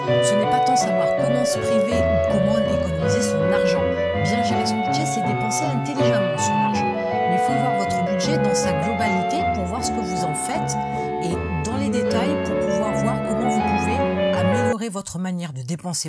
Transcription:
Already playing: violin B4
0.01 harpsichord B3 F#4 B4
0.06 harpsichord B2, cello B2, recorder D5
0.43 harpsichord D3, cello D3, recorder F#5
0.80 harpsichord F#3, cello F#3, violin C#5, recorder E5
1.17 harpsichord C#3, cello C#3, recorder D5
1.50 harpsichord C#4 F#4
1.55 cello A2, harpsichord A2, recorder C#5
1.91 cello E2, harpsichord E2, recorder E5
2.28 cello C#2, harpsichord C#2, recorder D5
2.66 cello E2, harpsichord E2
2.86 recorder C#5
2.98 harpsichord C#4 F4 G#4
3.02 cello G#2, harpsichord G#2, recorder B4
3.39 harpsichord F#2, cello F#2, recorder B4
3.75 harpsichord F2, cello F2, violin B4, recorder C#5
3.96 recorder D5
4.14 cello G#2, harpsichord G#2, recorder F5
4.46 harpsichord C#4 F#4 C#5, violin A4
4.51 cello A2, harpsichord A2, recorder F#5
4.87 cello C#3, harpsichord C#3, violin C#5
5.24 cello B2, harpsichord B2, violin A4
5.62 harpsichord C#3, cello C#3
5.95 harpsichord B3 F#4 D5, violin F#4, recorder D5
6.00 harpsichord B2, cello B2
6.37 harpsichord G#2, cello G#2, recorder A5
6.73 cello F#2, harpsichord F#2, violin B4, recorder G#5
6.94 recorder E5
7.11 cello A2, harpsichord A2, recorder F#5
7.45 cello C#3, harpsichord B3 C#4 C#5, recorder F5
7.50 harpsichord C#3
7.86 cello F#2, harpsichord F#2
8.07 recorder C#5
8.23 cello C#2, harpsichord C#2, violin G#4, recorder B4
8.62 cello F2, harpsichord F2, recorder C#5
8.83 recorder F5
8.98 cello F#2, harpsichord A3 C#4 C#5, violin A4, recorder F5
9.02 harpsichord F#2
9.40 cello E2, harpsichord E2
9.77 cello D2, harpsichord D2, recorder F#5
10.16 cello C2, harpsichord C2
10.55 cello C#2, harpsichord C#2
10.93 cello D2, harpsichord D2
11.31 cello E2, harpsichord E2, recorder A4
11.70 cello G#2, harpsichord G#2
11.91 recorder B4
12.04 harpsichord A3 C#4 C#5
12.09 harpsichord F#2, cello F#2, violin A4, recorder C#5
12.47 harpsichord D2, cello D2
12.68 recorder D5
12.84 cello C#2, harpsichord C#2, recorder E5
13.22 cello D2, harpsichord D2
13.42 recorder F#5
13.55 harpsichord G#3 C#4 B4
13.59 cello F2, harpsichord F2, violin G#4, recorder G#5
13.97 cello F#2, harpsichord F#2, recorder C#5
14.16 recorder D5
14.34 cello G#2, harpsichord G#2, violin G#4, recorder C#5
14.52 recorder B4

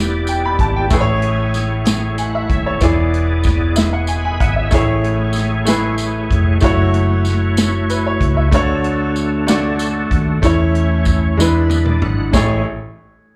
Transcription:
Already playing: fingered electric bass E1, upright piano E3 B3 E4 G4 D5, tonewheel organ B3 E4 G4 D5
0.27 upright piano G5, closed hi-hat, tambourine
0.45 upright piano B5
0.59 fingered electric bass G#1, upright piano A5, kick, closed hi-hat
0.76 upright piano G5
0.90 fingered electric bass A1, upright piano A2 A3 E4 G#4 B4, tonewheel organ A3 E4 G#4 C#5, kick, closed hi-hat, tambourine
1.00 upright piano C#5
1.22 closed hi-hat
1.54 snare, closed hi-hat, tambourine
1.85 snare, closed hi-hat, tambourine
2.18 tonewheel organ F#5, upright piano G#5, closed hi-hat, tambourine
2.35 upright piano E5
2.50 fingered electric bass D#1, tonewheel organ C#5 E5, kick, closed hi-hat
2.66 tonewheel organ A4 C#5, upright piano C#5
2.81 fingered electric bass E1, upright piano E3 B3 E4 G#4 D5, tonewheel organ B3 E4 G#4 D5, kick, closed hi-hat, tambourine
3.14 closed hi-hat
3.43 kick, snare, closed hi-hat, tambourine
3.76 upright piano E5, snare, closed hi-hat, tambourine
3.93 upright piano F#5, tonewheel organ C#6
4.07 tonewheel organ G#5 B5, upright piano G#5, closed hi-hat, tambourine
4.25 upright piano G#5
4.40 fingered electric bass G#1, tonewheel organ E5 G#5, upright piano F#5, kick, closed hi-hat
4.56 tonewheel organ C#5 E5, upright piano E5
4.70 fingered electric bass A1, upright piano A2 A3 E4 G#4 C#5, tonewheel organ A3 E4 G#4 C#5, kick, closed hi-hat, tambourine
5.04 closed hi-hat
5.33 closed hi-hat, tambourine
5.37 snare
5.65 upright piano A3 E4 G#4 B4, snare, closed hi-hat, tambourine
5.98 closed hi-hat, tambourine
6.31 fingered electric bass F1, kick, closed hi-hat
6.60 fingered electric bass F#1, upright piano A3 E4 F#4 C#5, tonewheel organ A3 E4 F#4 C#5, kick, closed hi-hat, tambourine
6.94 closed hi-hat
7.25 snare, closed hi-hat, tambourine
7.57 snare, closed hi-hat, tambourine
7.89 upright piano B4, closed hi-hat, tambourine
8.06 upright piano C#5
8.21 fingered electric bass C#2, kick, closed hi-hat
8.37 upright piano E5
8.51 fingered electric bass D2, upright piano D3 A3 D4 F#4 C#5, tonewheel organ A3 D4 F#4 A4, kick, closed hi-hat, tambourine
8.84 closed hi-hat
9.16 closed hi-hat, tambourine
9.47 upright piano A3 D4 F#4 D5, snare, closed hi-hat, tambourine
9.79 closed hi-hat, tambourine
10.11 fingered electric bass D#2, kick, closed hi-hat
10.42 fingered electric bass E2, upright piano E3 A3 C#4 E4 C#5, tonewheel organ A3 C#4 E4 C#5, kick, closed hi-hat, tambourine
10.75 closed hi-hat
11.05 kick, closed hi-hat, tambourine
11.37 fingered electric bass E2, upright piano E3 G#3 D4 E4 B4, tonewheel organ G#3 D4 E4 B4, snare, tambourine
11.69 tonewheel organ B4, high tom, tambourine
11.86 tonewheel organ D5, mid tom
12.02 fingered electric bass G#1, tonewheel organ F#5, mid tom
12.32 upright piano A1 A3 E4 G#4 C#5, fingered electric bass A1, tonewheel organ A3 E4 G#4 C#5, kick, snare, tambourine

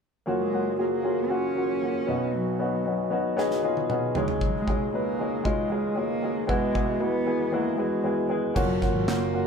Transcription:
0.26 upright piano F#1 F#2 A#3 C#4 F4 F#4, cello F#3
0.41 cello G#3
0.52 upright piano A#3 C#4 F4 F#4
0.77 upright piano A#3 C#4 F4 G#4, cello A#3
0.91 cello A#3
1.03 upright piano A#3 C#4 F4 G#4
1.29 upright piano A#3 C#4 F4 F#4, cello C#4
1.56 upright piano A#3 C#4 F4 F#4
1.82 upright piano A#3 C#4 F4 F#4
2.07 upright piano B1 B2 B3 C#4 D#4 F#4
2.34 cello F#3
2.59 upright piano B3 C#4 D#4 F#4
2.85 upright piano B3 C#4 D#4 F#4
3.10 upright piano B3 C#4 D#4 F#4
3.37 upright piano B3 C#4 D#4 G#4, snare
3.51 snare
3.63 upright piano B3 C#4 D#4 F4
3.77 high tom
3.89 upright piano B3 C#4 D#4 F#4, mid tom
4.15 upright piano C#2 C#3 G#3 C#4 D#4 G#4, floor tom
4.28 floor tom
4.41 cello F#3, kick
4.57 cello G#3
4.67 upright piano G#3 C#4 D#4 G#4, kick
4.93 upright piano G#3 C#4 D#4 B4, cello A#3
5.19 upright piano G#3 C#4 D#4 G#4
5.44 upright piano G#3 C#4 D#4 F4, cello G#3, kick
5.70 upright piano G#3 C#4 D#4 G#4
5.96 upright piano G#3 C#4 D#4 G#4, cello A#3
6.22 upright piano G#3 C#4 D#4 G#4
6.47 upright piano E2 E3 G#3 B3 E4 F#4, cello G#3, kick
6.74 upright piano G#3 B3 E4 F#4, kick
7.00 upright piano G#3 B3 E4 F#4, cello B3
7.25 upright piano G#3 B3 E4 G#4
7.52 upright piano G#3 B3 E4 F#4, cello A#3
7.78 upright piano G#3 B3 E4 G#4, cello G#3
8.04 upright piano G#3 B3 E4 G#4
8.29 upright piano G#3 B3 E4 G#4
8.54 picked electric bass F#1, upright piano A#3 C#4 F4 F#4, kick, crash
8.59 cello F#3
8.81 cello F#3, upright piano A#3 C#4 F4 F#4, kick, snare
8.95 picked electric bass G#1
9.07 picked electric bass F#1, upright piano A#3 C#4 F4 F#4, cello A#3, snare, clap
9.33 upright piano A#3 C#4 F4 F#4

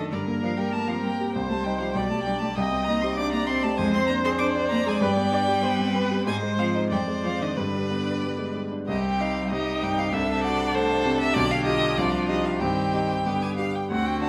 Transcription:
Already playing: grand piano F#2 A3 D4 A4, cello D#3, violin A4, viola A4
0.12 grand piano G2, cello D3, violin A#4 D5, viola A#4
0.27 grand piano A#3
0.42 cello F3, grand piano D4, violin F5
0.57 cello G3, grand piano G4, violin G5
0.72 cello A3, grand piano A#3, violin A5
0.87 cello F3, grand piano C4, violin F5
1.00 cello G3, grand piano A#3, violin G5
1.20 grand piano G4
1.35 grand piano C2, violin C5, viola C5
1.48 grand piano G3, cello A3, violin A5
1.63 cello G3, grand piano D#4, violin G5
1.79 cello F3, grand piano G4, violin F5
1.92 grand piano B1, cello G3, violin D5 G5
1.96 viola D5
2.10 grand piano G3, cello A3, violin A5
2.23 cello G3, violin G5
2.27 grand piano D4
2.40 cello A3, grand piano G4, violin A5
2.55 grand piano C2, cello G3, violin D#5 G5, viola D#5
2.73 grand piano C4
2.84 cello A#3, violin A#5
2.89 grand piano D#4
3.01 cello C4, grand piano G4, violin C6
3.15 grand piano C4, cello D4, violin D5 D6, viola D5
3.32 cello A#3, grand piano D4, violin A#5
3.47 cello C4, grand piano C4, violin C6
3.63 cello A3, grand piano G4, violin A5
3.76 grand piano F2, cello G#3, violin C5 G#5, viola C5
3.94 cello C4, grand piano C4, violin C6
4.07 grand piano D4, violin A#5
4.11 cello A#3
4.25 cello C4, grand piano G#4, violin C6
4.38 grand piano C4, cello D4, violin D5 D6
4.54 grand piano D4
4.70 cello A#3, grand piano C4, violin A#5
4.86 cello G#3, grand piano G#4, violin G#5
5.00 grand piano G2, cello G3, viola B4, violin G5
5.17 grand piano B3
5.32 grand piano D4, viola D5
5.48 grand piano G4
5.62 grand piano B3, violin B4, viola C5
5.79 grand piano C4
5.95 grand piano B3, viola B4
6.11 grand piano G4
6.26 grand piano G#2, cello G#3, viola C5, violin C5 G#5
6.43 grand piano G#3
6.58 cello F3, grand piano C4, violin F5
6.75 grand piano D#4
6.90 grand piano F2, cello G3, violin C5 G5, viola D5
7.08 grand piano G#3
7.23 cello F3, grand piano C4, violin F5
7.39 cello D#3, grand piano D4, violin D#5
7.56 grand piano G2, cello D3, violin B4 D5, viola B4
7.75 grand piano G3
7.91 grand piano B3
8.06 grand piano D4
8.23 grand piano G3
8.38 grand piano G#3
8.55 grand piano G3
8.72 grand piano D4
8.88 grand piano C2, cello G3, viola C4, violin G4 D#5
9.06 violin G5
9.20 grand piano D#4, violin F5
9.51 cello C3, grand piano G3, viola D#4, violin G4 D#5
9.82 grand piano G2, violin G5
9.99 violin F5
10.12 grand piano C2, viola D4, violin A4 E5
10.44 grand piano F#4, violin D5
10.74 grand piano A3, violin A4 C5
11.05 grand piano C3
11.20 violin E5
11.34 grand piano B1, cello D3, violin G4 D5
11.51 violin F5
11.65 grand piano F4 G4, violin D#5
11.97 grand piano C2, cello F3, viola D4, violin F4 D5
12.29 grand piano D#4 G4, violin D#5
12.45 violin F5
12.59 grand piano G2, cello D#3, viola C4, violin G4 G5
12.94 grand piano D#4 G4
13.25 grand piano G2, cello D3, viola B3, violin G4
13.42 violin G#5
13.57 grand piano D4 G4, violin F5
13.75 violin G5
13.90 grand piano D2, cello D3, viola C4, violin F#4 F#5
14.06 violin G5
14.22 grand piano D4 F#4, violin A5

